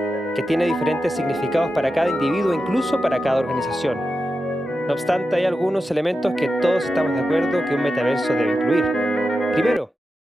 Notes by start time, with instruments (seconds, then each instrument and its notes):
Already playing: bassoon G#2, french horn G#3, clarinet D#4, oboe B4
0.00 flute D#5
0.12 flute C#5
0.23 flute B4
0.47 bassoon E2, clarinet B3, french horn B3, oboe G#4
0.69 flute B5
0.81 flute A#5
0.92 flute G#5
1.15 bassoon F2, french horn G#3, clarinet C#4, oboe G#4, flute F5
1.37 flute G#5
1.85 bassoon E2, french horn G#3, clarinet C#4, oboe A#4
2.06 flute E6
2.19 flute D#6
2.31 flute C#6
2.53 bassoon D#2, french horn F#3, clarinet B3, oboe B4, flute B5
2.76 flute D#6
3.24 bassoon E2, french horn E3, clarinet G#3, oboe C#5
3.47 flute B5
3.59 flute A#5
3.70 flute G#5
3.94 bassoon F#2, french horn C#3, clarinet A#3, flute F#5
4.43 flute C#5
4.66 bassoon B2, french horn D#3, clarinet B3, flute B4, oboe B4
6.12 bassoon B2, french horn B3, clarinet D#4, flute D#5
6.24 clarinet B3, flute F#5
6.35 clarinet D#4, oboe B4, flute D#5
6.47 clarinet B3, oboe A#4, flute F#5
6.59 clarinet D#4, oboe G#4, flute D#5
6.71 clarinet B3, flute F#5
6.82 bassoon F#2, clarinet C#4, french horn C#4, oboe F#4, flute E5
6.94 clarinet A#3, flute F#5
7.06 clarinet C#4, oboe A#4, flute E5
7.18 clarinet A#3, flute F#5
7.30 clarinet C#4, oboe F#4, flute E5
7.41 clarinet A#3, flute F#5
7.53 bassoon B2, french horn B3, clarinet D#4, oboe G#4, flute D#5
7.64 clarinet B3, flute F#5
7.76 clarinet D#4, oboe F#4, flute D#5
7.88 clarinet B3, flute F#5
7.99 clarinet D#4, oboe A#4, flute D#5
8.11 clarinet B3, flute F#5
8.23 clarinet D#4, french horn D#4, oboe G#4, flute D#5
8.34 clarinet B3, flute F#5
8.46 clarinet D#4, oboe F#4, flute D#5
8.58 clarinet B3, oboe E4, flute F#5
8.70 clarinet D#4, oboe D#4, flute D#5
8.82 clarinet B3, flute F#5
8.93 bassoon G#2, clarinet G#3, french horn B3, oboe G#4, flute D#5
9.05 clarinet B3, flute B4
9.16 clarinet G#3, oboe B4, flute D#5
9.28 clarinet B3, oboe A#4, flute B4
9.39 clarinet G#3, oboe G#4, flute D#5
9.51 clarinet B3, flute B4
9.63 bassoon D#2, french horn A#3, clarinet D#4, oboe G4, flute D#5